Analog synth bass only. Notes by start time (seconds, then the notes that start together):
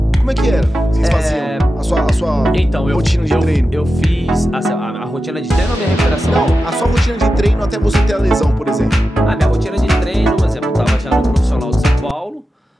Already playing: A1
1.60 A1
3.31 E1
5.50 E1
5.87 F#1
5.99 E1
6.24 E1
6.48 E2
6.85 E1
6.97 E2
7.21 A1
7.33 G#1
7.46 A1
7.82 G#1
7.95 A1
8.19 A1
8.43 A2
8.80 A1
8.92 A1
9.16 G#1
9.41 A1
9.77 B1
9.90 A1
10.14 A1
10.38 A2
10.75 A1
10.87 A2
11.12 B1
11.24 A#1
11.36 B1
11.73 A1
11.85 B1